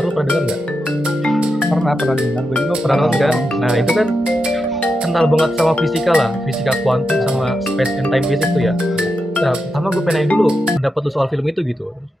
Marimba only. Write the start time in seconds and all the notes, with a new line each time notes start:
Already playing: G4 A4
0.30 F4 D5
0.68 A4
0.87 D3
1.06 F4
1.25 A3
1.62 F3
2.00 G4
2.18 A4
2.56 F4 D5
2.94 D5
3.13 G3
3.32 A#4
3.51 D4
3.89 A#3
4.26 C5
4.46 D5
4.82 A#4 G5
5.21 F5
5.39 F4
5.58 D5
5.78 F4
6.14 G3
6.73 A#4
7.10 G4 E5
7.47 D5
7.66 D4
7.86 A#4
8.05 D4
8.43 F3
8.80 G4
8.99 A4
9.36 F4 E5
9.92 D3
10.12 A4
10.30 A3
10.68 F3